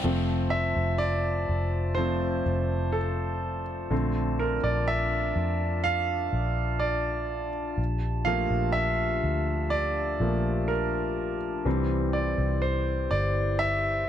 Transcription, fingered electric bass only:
0, 0, Header, 1, 2, 480
1, 0, Start_track
1, 0, Key_signature, -1, "major"
1, 0, Tempo, 967742
1, 22, Time_signature, 4, 2, 24, 8
1, 6984, End_track
2, 0, Start_track
2, 0, Title_t, "Fingered electric bass"
2, 0, Program_c, 0, 33
2, 20, Note_on_c, 0, 29, 94
2, 361, Note_off_c, 0, 29, 0
2, 379, Note_on_c, 0, 29, 87
2, 720, Note_off_c, 0, 29, 0
2, 740, Note_on_c, 0, 29, 94
2, 1201, Note_off_c, 0, 29, 0
2, 1220, Note_on_c, 0, 29, 89
2, 1921, Note_off_c, 0, 29, 0
2, 1938, Note_on_c, 0, 34, 93
2, 2280, Note_off_c, 0, 34, 0
2, 2300, Note_on_c, 0, 34, 89
2, 2641, Note_off_c, 0, 34, 0
2, 2657, Note_on_c, 0, 41, 96
2, 3120, Note_off_c, 0, 41, 0
2, 3138, Note_on_c, 0, 34, 90
2, 3840, Note_off_c, 0, 34, 0
2, 3857, Note_on_c, 0, 34, 97
2, 4200, Note_off_c, 0, 34, 0
2, 4219, Note_on_c, 0, 34, 92
2, 4561, Note_off_c, 0, 34, 0
2, 4581, Note_on_c, 0, 38, 92
2, 5041, Note_off_c, 0, 38, 0
2, 5059, Note_on_c, 0, 34, 85
2, 5761, Note_off_c, 0, 34, 0
2, 5782, Note_on_c, 0, 36, 96
2, 6122, Note_off_c, 0, 36, 0
2, 6141, Note_on_c, 0, 36, 89
2, 6482, Note_off_c, 0, 36, 0
2, 6504, Note_on_c, 0, 31, 85
2, 6963, Note_off_c, 0, 31, 0
2, 6984, End_track
0, 0, End_of_file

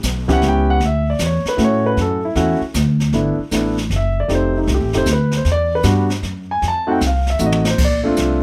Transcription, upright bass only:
0, 0, Header, 1, 3, 480
1, 0, Start_track
1, 0, Key_signature, 2, "major"
1, 0, Tempo, 387597
1, 1003, Time_signature, 3, 2, 24, 8
1, 3880, Key_signature, 1, "major"
1, 10432, End_track
2, 0, Start_track
2, 0, Title_t, "Upright bass"
2, 0, Program_c, 0, 32
2, 40, Note_on_c, 0, 35, 87
2, 507, Note_off_c, 0, 35, 0
2, 518, Note_on_c, 0, 37, 84
2, 985, Note_off_c, 0, 37, 0
2, 991, Note_on_c, 0, 38, 81
2, 1462, Note_off_c, 0, 38, 0
2, 1476, Note_on_c, 0, 40, 95
2, 1774, Note_off_c, 0, 40, 0
2, 1957, Note_on_c, 0, 45, 92
2, 2424, Note_off_c, 0, 45, 0
2, 2438, Note_on_c, 0, 42, 85
2, 2904, Note_off_c, 0, 42, 0
2, 2916, Note_on_c, 0, 40, 98
2, 3214, Note_off_c, 0, 40, 0
2, 3395, Note_on_c, 0, 38, 89
2, 3863, Note_off_c, 0, 38, 0
2, 3869, Note_on_c, 0, 31, 75
2, 4169, Note_off_c, 0, 31, 0
2, 4353, Note_on_c, 0, 33, 84
2, 4822, Note_off_c, 0, 33, 0
2, 4832, Note_on_c, 0, 30, 82
2, 5301, Note_off_c, 0, 30, 0
2, 5307, Note_on_c, 0, 29, 75
2, 5779, Note_off_c, 0, 29, 0
2, 5790, Note_on_c, 0, 36, 89
2, 5942, Note_off_c, 0, 36, 0
2, 5942, Note_on_c, 0, 33, 59
2, 6111, Note_off_c, 0, 33, 0
2, 6117, Note_on_c, 0, 29, 62
2, 6259, Note_off_c, 0, 29, 0
2, 6266, Note_on_c, 0, 38, 83
2, 6739, Note_off_c, 0, 38, 0
2, 6746, Note_on_c, 0, 40, 76
2, 7219, Note_off_c, 0, 40, 0
2, 7226, Note_on_c, 0, 43, 91
2, 7698, Note_off_c, 0, 43, 0
2, 7707, Note_on_c, 0, 42, 79
2, 8179, Note_off_c, 0, 42, 0
2, 8197, Note_on_c, 0, 41, 80
2, 8664, Note_off_c, 0, 41, 0
2, 8676, Note_on_c, 0, 36, 84
2, 9144, Note_off_c, 0, 36, 0
2, 9155, Note_on_c, 0, 33, 85
2, 9623, Note_off_c, 0, 33, 0
2, 9637, Note_on_c, 0, 34, 73
2, 10104, Note_off_c, 0, 34, 0
2, 10116, Note_on_c, 0, 36, 83
2, 10432, Note_off_c, 0, 36, 0
2, 10432, End_track
3, 0, Start_track
3, 0, Title_t, "Muted upright bass strokes"
3, 1791, Note_on_c, 9, 29, 40
3, 1915, Note_off_c, 9, 29, 0
3, 3228, Note_on_c, 9, 29, 39
3, 3352, Note_off_c, 9, 29, 0
3, 4186, Note_on_c, 9, 29, 38
3, 4310, Note_off_c, 9, 29, 0
3, 10432, End_track
0, 0, End_of_file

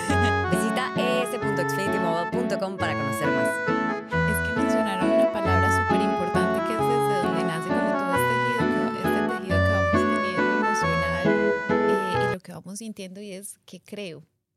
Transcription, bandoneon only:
0, 0, Header, 1, 2, 480
1, 0, Start_track
1, 0, Key_signature, 3, "major"
1, 0, Tempo, 447761
1, 90, Time_signature, 3, 2, 24, 8
1, 10171, Tempo, 441501
1, 13272, End_track
2, 0, Start_track
2, 0, Title_t, "Bandoneon"
2, 0, Program_c, 0, 23
2, 103, Note_on_c, 0, 68, 105
2, 467, Note_on_c, 0, 66, 79
2, 470, Note_off_c, 0, 68, 0
2, 1035, Note_off_c, 0, 66, 0
2, 1051, Note_on_c, 0, 66, 72
2, 1299, Note_on_c, 0, 68, 85
2, 1302, Note_off_c, 0, 66, 0
2, 1512, Note_on_c, 0, 69, 81
2, 1531, Note_off_c, 0, 68, 0
2, 2450, Note_off_c, 0, 69, 0
2, 2983, Note_on_c, 0, 73, 90
2, 3469, Note_on_c, 0, 71, 89
2, 3483, Note_off_c, 0, 73, 0
2, 3930, Note_on_c, 0, 69, 89
2, 3961, Note_off_c, 0, 71, 0
2, 4165, Note_on_c, 0, 68, 89
2, 4193, Note_off_c, 0, 69, 0
2, 4274, Note_off_c, 0, 68, 0
2, 4413, Note_on_c, 0, 71, 99
2, 4888, Note_on_c, 0, 69, 79
2, 4904, Note_off_c, 0, 71, 0
2, 5360, Note_on_c, 0, 66, 81
2, 5377, Note_off_c, 0, 69, 0
2, 5605, Note_on_c, 0, 64, 78
2, 5617, Note_off_c, 0, 66, 0
2, 5649, Note_on_c, 0, 66, 68
2, 5667, Note_off_c, 0, 64, 0
2, 5716, Note_off_c, 0, 66, 0
2, 5718, Note_on_c, 0, 64, 78
2, 5839, Note_off_c, 0, 64, 0
2, 5840, Note_on_c, 0, 69, 106
2, 6314, Note_on_c, 0, 68, 87
2, 6330, Note_off_c, 0, 69, 0
2, 6799, Note_on_c, 0, 66, 83
2, 6805, Note_off_c, 0, 68, 0
2, 7046, Note_on_c, 0, 64, 86
2, 7052, Note_off_c, 0, 66, 0
2, 7279, Note_off_c, 0, 64, 0
2, 7280, Note_on_c, 0, 68, 103
2, 7768, Note_on_c, 0, 66, 69
2, 7770, Note_off_c, 0, 68, 0
2, 7840, Note_off_c, 0, 66, 0
2, 7843, Note_on_c, 0, 64, 66
2, 7901, Note_on_c, 0, 66, 80
2, 7915, Note_off_c, 0, 64, 0
2, 8245, Note_on_c, 0, 62, 79
2, 8246, Note_off_c, 0, 66, 0
2, 8500, Note_on_c, 0, 61, 81
2, 8506, Note_off_c, 0, 62, 0
2, 8711, Note_on_c, 0, 71, 103
2, 8738, Note_off_c, 0, 61, 0
2, 9200, Note_on_c, 0, 69, 85
2, 9217, Note_off_c, 0, 71, 0
2, 9688, Note_on_c, 0, 68, 94
2, 9700, Note_off_c, 0, 69, 0
2, 9924, Note_off_c, 0, 68, 0
2, 9950, Note_on_c, 0, 66, 86
2, 10052, Note_off_c, 0, 66, 0
2, 10185, Note_on_c, 0, 74, 114
2, 10664, Note_on_c, 0, 73, 98
2, 10675, Note_off_c, 0, 74, 0
2, 11136, Note_on_c, 0, 71, 94
2, 11153, Note_off_c, 0, 73, 0
2, 11393, Note_off_c, 0, 71, 0
2, 11403, Note_on_c, 0, 69, 94
2, 11627, Note_on_c, 0, 73, 112
2, 11628, Note_off_c, 0, 69, 0
2, 12112, Note_off_c, 0, 73, 0
2, 12115, Note_on_c, 0, 71, 88
2, 12573, Note_on_c, 0, 69, 82
2, 12598, Note_off_c, 0, 71, 0
2, 13059, Note_on_c, 0, 68, 100
2, 13068, Note_off_c, 0, 69, 0
2, 13272, Note_off_c, 0, 68, 0
2, 13272, End_track
0, 0, End_of_file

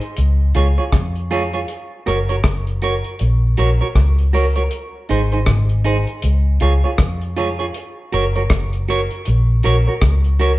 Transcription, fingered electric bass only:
0, 0, Header, 1, 2, 480
1, 0, Start_track
1, 0, Tempo, 758150
1, 1064, Time_signature, 4, 2, 24, 8
1, 6703, End_track
2, 0, Start_track
2, 0, Title_t, "Fingered electric bass"
2, 0, Program_c, 0, 33
2, 115, Note_on_c, 0, 37, 90
2, 335, Note_off_c, 0, 37, 0
2, 356, Note_on_c, 0, 37, 90
2, 487, Note_off_c, 0, 37, 0
2, 592, Note_on_c, 0, 41, 79
2, 1042, Note_off_c, 0, 41, 0
2, 1314, Note_on_c, 0, 30, 79
2, 1535, Note_off_c, 0, 30, 0
2, 1549, Note_on_c, 0, 30, 80
2, 1909, Note_off_c, 0, 30, 0
2, 2032, Note_on_c, 0, 34, 89
2, 2254, Note_off_c, 0, 34, 0
2, 2272, Note_on_c, 0, 34, 82
2, 2404, Note_off_c, 0, 34, 0
2, 2508, Note_on_c, 0, 37, 83
2, 2960, Note_off_c, 0, 37, 0
2, 3231, Note_on_c, 0, 32, 90
2, 3453, Note_off_c, 0, 32, 0
2, 3467, Note_on_c, 0, 32, 88
2, 3827, Note_off_c, 0, 32, 0
2, 3949, Note_on_c, 0, 37, 88
2, 4171, Note_off_c, 0, 37, 0
2, 4191, Note_on_c, 0, 37, 86
2, 4323, Note_off_c, 0, 37, 0
2, 4427, Note_on_c, 0, 41, 82
2, 4879, Note_off_c, 0, 41, 0
2, 5152, Note_on_c, 0, 30, 87
2, 5373, Note_off_c, 0, 30, 0
2, 5386, Note_on_c, 0, 30, 82
2, 5746, Note_off_c, 0, 30, 0
2, 5874, Note_on_c, 0, 34, 91
2, 6094, Note_off_c, 0, 34, 0
2, 6113, Note_on_c, 0, 34, 74
2, 6244, Note_off_c, 0, 34, 0
2, 6348, Note_on_c, 0, 37, 95
2, 6703, Note_off_c, 0, 37, 0
2, 6703, End_track
0, 0, End_of_file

